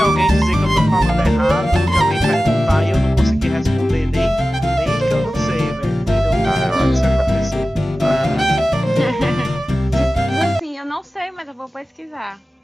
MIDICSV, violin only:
0, 0, Header, 1, 2, 480
1, 0, Start_track
1, 0, Tempo, 240964
1, 96, Time_signature, 4, 2, 24, 8
1, 21105, End_track
2, 0, Start_track
2, 0, Title_t, "Violin"
2, 0, Program_c, 0, 40
2, 80, Note_on_c, 0, 86, 114
2, 348, Note_off_c, 0, 86, 0
2, 360, Note_on_c, 0, 82, 104
2, 580, Note_on_c, 0, 81, 89
2, 610, Note_off_c, 0, 82, 0
2, 832, Note_on_c, 0, 84, 94
2, 862, Note_off_c, 0, 81, 0
2, 1068, Note_on_c, 0, 86, 86
2, 1098, Note_off_c, 0, 84, 0
2, 1313, Note_off_c, 0, 86, 0
2, 1324, Note_on_c, 0, 84, 111
2, 1538, Note_on_c, 0, 83, 95
2, 1568, Note_off_c, 0, 84, 0
2, 1777, Note_off_c, 0, 83, 0
2, 1789, Note_on_c, 0, 82, 110
2, 2036, Note_on_c, 0, 81, 88
2, 2066, Note_off_c, 0, 82, 0
2, 2173, Note_on_c, 0, 77, 89
2, 2203, Note_off_c, 0, 81, 0
2, 2356, Note_on_c, 0, 74, 72
2, 2386, Note_off_c, 0, 77, 0
2, 2514, Note_on_c, 0, 70, 77
2, 2544, Note_off_c, 0, 74, 0
2, 2772, Note_off_c, 0, 70, 0
2, 2784, Note_on_c, 0, 72, 95
2, 2999, Note_on_c, 0, 74, 83
2, 3029, Note_off_c, 0, 72, 0
2, 3254, Note_off_c, 0, 74, 0
2, 3281, Note_on_c, 0, 77, 97
2, 3499, Note_on_c, 0, 81, 86
2, 3528, Note_off_c, 0, 77, 0
2, 3744, Note_off_c, 0, 81, 0
2, 3775, Note_on_c, 0, 84, 116
2, 3991, Note_on_c, 0, 82, 105
2, 4021, Note_off_c, 0, 84, 0
2, 4230, Note_off_c, 0, 82, 0
2, 4246, Note_on_c, 0, 79, 102
2, 4461, Note_on_c, 0, 81, 117
2, 4491, Note_off_c, 0, 79, 0
2, 4681, Note_off_c, 0, 81, 0
2, 4693, Note_on_c, 0, 77, 92
2, 4944, Note_on_c, 0, 76, 85
2, 4974, Note_off_c, 0, 77, 0
2, 5880, Note_off_c, 0, 76, 0
2, 8307, Note_on_c, 0, 76, 80
2, 8766, Note_on_c, 0, 77, 80
2, 8796, Note_off_c, 0, 76, 0
2, 9016, Note_off_c, 0, 77, 0
2, 9032, Note_on_c, 0, 79, 94
2, 9122, Note_off_c, 0, 79, 0
2, 9246, Note_on_c, 0, 77, 81
2, 9504, Note_on_c, 0, 76, 89
2, 9534, Note_off_c, 0, 77, 0
2, 9707, Note_off_c, 0, 76, 0
2, 9723, Note_on_c, 0, 74, 86
2, 9957, Note_off_c, 0, 74, 0
2, 9981, Note_on_c, 0, 72, 76
2, 10447, Note_on_c, 0, 70, 70
2, 10477, Note_off_c, 0, 72, 0
2, 10659, Note_off_c, 0, 70, 0
2, 10683, Note_on_c, 0, 74, 67
2, 11364, Note_off_c, 0, 74, 0
2, 12113, Note_on_c, 0, 76, 83
2, 12595, Note_on_c, 0, 77, 91
2, 12625, Note_off_c, 0, 76, 0
2, 12851, Note_on_c, 0, 79, 101
2, 12881, Note_off_c, 0, 77, 0
2, 13326, Note_off_c, 0, 79, 0
2, 13393, Note_on_c, 0, 74, 77
2, 13682, Note_off_c, 0, 74, 0
2, 13841, Note_on_c, 0, 76, 73
2, 15180, Note_off_c, 0, 76, 0
2, 15965, Note_on_c, 0, 76, 91
2, 16423, Note_on_c, 0, 77, 86
2, 16453, Note_off_c, 0, 76, 0
2, 16683, Note_off_c, 0, 77, 0
2, 16696, Note_on_c, 0, 79, 103
2, 17126, Note_off_c, 0, 79, 0
2, 17138, Note_on_c, 0, 76, 86
2, 17390, Note_on_c, 0, 74, 86
2, 17419, Note_off_c, 0, 76, 0
2, 17639, Note_off_c, 0, 74, 0
2, 17651, Note_on_c, 0, 72, 81
2, 18166, Note_on_c, 0, 70, 68
2, 18196, Note_off_c, 0, 72, 0
2, 18378, Note_on_c, 0, 74, 74
2, 18408, Note_off_c, 0, 70, 0
2, 19101, Note_off_c, 0, 74, 0
2, 19786, Note_on_c, 0, 76, 89
2, 20227, Note_off_c, 0, 76, 0
2, 20256, Note_on_c, 0, 77, 83
2, 20502, Note_off_c, 0, 77, 0
2, 20536, Note_on_c, 0, 79, 87
2, 20775, Note_on_c, 0, 77, 84
2, 20805, Note_off_c, 0, 79, 0
2, 21019, Note_on_c, 0, 76, 89
2, 21049, Note_off_c, 0, 77, 0
2, 21105, Note_off_c, 0, 76, 0
2, 21105, End_track
0, 0, End_of_file